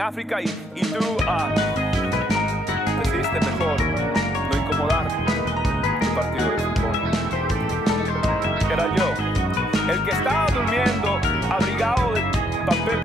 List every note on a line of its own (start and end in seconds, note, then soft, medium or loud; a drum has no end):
0.45 snare medium
0.82 snare medium
1.00 snare medium
1.19 1.27 G#1 medium
1.19 2.10 G#2 medium
1.19 1.29 E4 medium
1.19 1.58 D#5 medium
1.19 kick loud
1.19 closed hi-hat medium
1.29 1.37 G#1 medium
1.29 1.57 F#4 medium
1.39 2.32 D#4 medium
1.39 closed hi-hat medium
1.49 1.71 G#1 medium
1.56 3.04 B3 soft
1.56 1.77 F#4 soft
1.56 1.76 B4 medium
1.56 snare loud
1.56 closed hi-hat medium
1.76 1.91 G#1 medium
1.76 1.94 G#4 soft
1.76 2.13 D#5 medium
1.76 closed hi-hat medium
1.93 2.09 F#2 medium
1.93 2.03 E4 medium
1.93 kick medium
1.93 snare soft
1.93 closed hi-hat medium
2.03 2.12 F#4 medium
2.11 2.20 B1 medium
2.11 2.66 G#2 medium
2.11 2.21 E4 soft
2.11 2.30 B4 medium
2.11 snare soft
2.11 closed hi-hat medium
2.21 2.67 F#4 soft
2.29 2.60 G#1 medium
2.29 2.86 D#4 medium
2.29 2.68 A#4 medium
2.29 snare medium
2.29 closed hi-hat medium
2.48 closed hi-hat medium
2.67 2.76 F#1 medium
2.67 3.03 G#2 medium
2.67 2.76 E4 soft
2.67 2.87 F#4 medium
2.67 closed hi-hat medium
2.76 3.05 F#4 soft
2.87 3.02 G#1 medium
2.87 3.04 D#4 medium
2.87 3.24 G#4 medium
2.87 snare soft
2.87 closed hi-hat medium
3.05 3.13 F#1 medium
3.05 4.51 F#2 medium
3.05 3.60 E4 medium
3.05 kick loud
3.05 closed hi-hat medium
3.13 3.21 F#1 medium
3.23 4.15 A#3 medium
3.23 3.60 E5 medium
3.23 closed hi-hat soft
3.32 3.55 F#1 medium
3.42 4.89 F#3 medium
3.42 3.51 B3 soft
3.42 snare loud
3.42 closed hi-hat medium
3.51 3.79 C#4 soft
3.59 3.75 F#1 medium
3.59 3.98 E4 soft
3.59 3.80 C#5 medium
3.59 closed hi-hat soft
3.78 3.94 D#2 medium
3.78 4.89 C#4 medium
3.78 4.15 A#4 medium
3.78 kick medium
3.78 closed hi-hat medium
3.96 4.05 A#1 medium
3.96 4.89 C#3 soft
3.96 4.52 F#4 medium
3.96 closed hi-hat soft
4.15 4.47 F#1 medium
4.15 4.71 A#3 medium
4.15 4.35 A#4 medium
4.15 snare medium
4.15 closed hi-hat medium
4.35 4.72 C#5 medium
4.35 closed hi-hat medium
4.52 4.61 E1 medium
4.52 4.88 F#2 medium
4.52 4.89 E4 medium
4.52 kick loud
4.52 closed hi-hat medium
4.72 4.87 F#1 medium
4.72 4.89 A#3 medium
4.72 4.90 E5 medium
4.72 closed hi-hat medium
4.88 4.98 E1 loud
4.88 6.39 E2 medium
4.88 5.46 G#4 medium
4.88 5.28 D#5 medium
4.88 kick loud
4.88 closed hi-hat medium
4.99 5.07 E1 medium
5.07 6.02 G#3 medium
5.07 closed hi-hat medium
5.19 5.41 E1 medium
5.24 6.73 E3 medium
5.24 5.63 D#4 medium
5.24 5.47 B4 medium
5.24 snare medium
5.24 closed hi-hat medium
5.45 5.61 E1 medium
5.45 5.84 B4 medium
5.45 5.85 D#5 medium
5.45 closed hi-hat soft
5.64 5.80 C#2 medium
5.64 6.74 D#4 soft
5.64 kick loud
5.64 closed hi-hat medium
5.83 5.91 G#1 medium
5.83 6.76 B2 medium
5.83 6.39 G#4 soft
5.83 6.01 B4 medium
5.83 closed hi-hat medium
6.01 6.32 E1 medium
6.01 6.58 G#3 medium
6.01 6.39 A#4 medium
6.01 snare medium
6.01 closed hi-hat medium
6.22 closed hi-hat medium
6.38 6.46 D#2 medium
6.38 6.76 E2 medium
6.38 6.58 F#4 medium
6.38 6.75 G#4 medium
6.38 closed hi-hat medium
6.57 6.73 E1 medium
6.57 6.75 G#3 medium
6.57 6.95 G#4 medium
6.57 closed hi-hat medium
6.76 6.84 E1 medium
6.76 7.69 E2 medium
6.76 7.33 E4 medium
6.76 kick loud
6.76 closed hi-hat medium
6.85 6.93 E1 medium
6.94 7.05 G3 medium
6.94 7.32 E5 medium
6.94 closed hi-hat soft
7.03 7.26 E1 medium
7.03 7.89 A3 soft
7.13 8.61 E3 soft
7.13 7.53 C4 soft
7.13 snare loud
7.13 closed hi-hat medium
7.31 7.47 E1 medium
7.31 7.69 G4 medium
7.31 7.52 C5 medium
7.31 closed hi-hat soft
7.49 7.66 A1 medium
7.49 7.88 A4 medium
7.49 kick medium
7.49 closed hi-hat medium
7.54 8.62 C4 soft
7.69 7.78 E1 medium
7.69 8.26 E2 medium
7.69 8.26 G4 soft
7.69 closed hi-hat medium
7.86 8.19 E1 medium
7.86 7.98 G3 medium
7.86 8.08 A4 medium
7.86 snare medium
7.86 closed hi-hat medium
7.98 8.44 A3 soft
8.05 8.45 C5 medium
8.05 closed hi-hat medium
8.23 8.33 A1 medium
8.23 8.63 E2 medium
8.23 kick loud
8.23 closed hi-hat medium
8.28 8.64 E4 soft
8.42 8.60 F#1 medium
8.42 8.63 E5 medium
8.42 closed hi-hat medium
8.47 8.56 G3 soft
8.56 8.63 A3 soft
8.60 8.69 G#1 medium
8.60 9.56 G#2 medium
8.60 8.98 B3 soft
8.60 8.81 D#4 medium
8.60 9.00 D#5 medium
8.60 kick medium
8.60 closed hi-hat medium
8.65 9.00 F#4 medium
8.73 8.80 G#1 medium
8.79 9.75 D#4 medium
8.79 closed hi-hat medium
8.91 9.13 G#1 medium
8.97 10.46 B3 medium
8.97 9.20 F#4 medium
8.97 9.19 B4 medium
8.97 snare medium
8.97 closed hi-hat medium
9.15 9.34 G#1 medium
9.15 9.56 D#5 medium
9.15 closed hi-hat soft
9.20 9.38 G#4 soft
9.35 9.52 F#2 medium
9.35 9.59 F#4 medium
9.35 kick medium
9.35 closed hi-hat medium
9.54 9.64 B1 medium
9.54 9.75 B4 medium
9.54 closed hi-hat medium
9.58 10.13 G#2 medium
9.58 10.13 F#4 soft
9.73 10.05 G#1 medium
9.73 10.12 A#4 medium
9.73 snare medium
9.73 closed hi-hat medium
9.78 10.32 D#4 medium
9.92 snare soft
9.92 closed hi-hat soft
10.11 10.19 F#1 medium
10.11 10.48 G#2 medium
10.11 10.22 E4 medium
10.11 10.31 F#4 medium
10.11 closed hi-hat medium
10.22 10.50 F#4 soft
10.29 10.45 G#1 medium
10.29 10.68 G#4 medium
10.29 closed hi-hat soft
10.33 10.48 D#4 soft
10.48 10.57 F#1 medium
10.48 11.96 F#2 medium
10.48 10.84 F#3 soft
10.48 10.67 A#3 medium
10.48 kick loud
10.48 closed hi-hat medium
10.52 10.85 C#4 medium
10.52 11.05 E4 medium
10.58 10.66 F#1 medium
10.67 11.60 A#3 medium
10.67 11.05 E5 medium
10.67 closed hi-hat soft
10.77 10.99 F#1 medium
10.85 12.32 F#3 medium
10.85 11.23 C#4 medium
10.85 snare loud
10.85 closed hi-hat medium
11.04 11.19 F#1 medium
11.04 11.43 E4 soft
11.04 11.24 C#5 medium
11.04 closed hi-hat soft
11.23 11.38 D#2 medium
11.23 11.34 B3 soft
11.23 11.60 A#4 medium
11.23 kick medium
11.23 closed hi-hat medium
11.34 12.36 C#4 soft
11.41 11.49 A#1 medium
11.41 12.33 C#3 medium
11.41 11.98 F#4 soft
11.41 closed hi-hat medium
11.59 11.90 F#1 medium
11.59 12.16 A#3 medium
11.59 11.78 A#4 medium
11.59 snare medium
11.59 closed hi-hat medium
11.78 12.16 C#5 medium
11.78 snare soft
11.78 closed hi-hat medium
11.97 12.05 E1 medium
11.97 12.32 F#2 medium
11.97 12.35 E4 soft
11.97 kick loud
11.97 closed hi-hat medium
12.15 12.30 F#1 medium
12.15 12.33 A#3 soft
12.15 12.34 E5 medium
12.15 closed hi-hat medium
12.33 12.42 E1 medium
12.33 13.03 E2 medium
12.33 12.92 G#4 medium
12.33 12.72 D#5 medium
12.33 kick loud
12.33 closed hi-hat medium
12.45 12.52 E1 medium
12.52 13.03 G#3 medium
12.52 closed hi-hat medium
12.63 12.85 E1 medium
12.71 13.03 E3 medium
12.71 13.03 D#4 soft
12.71 12.92 B4 medium
12.71 snare loud
12.71 closed hi-hat medium
12.89 13.03 E1 medium
12.89 13.03 B4 medium
12.89 13.03 D#5 medium
12.89 closed hi-hat soft